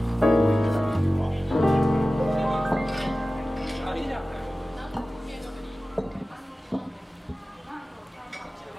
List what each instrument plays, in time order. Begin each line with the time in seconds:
Already playing: upright bass A#1
0.22 grand piano A#3 D#4 E4 G#4 C#5
0.40 upright bass G#1
0.95 upright bass F#1
1.51 grand piano F2
1.55 upright bass F1, grand piano D#3
1.59 grand piano A3
1.63 grand piano G4
2.19 grand piano C5
2.27 grand piano D#5
2.35 grand piano G5
2.44 grand piano C6
2.54 grand piano D#6
2.65 grand piano G6
2.77 grand piano C7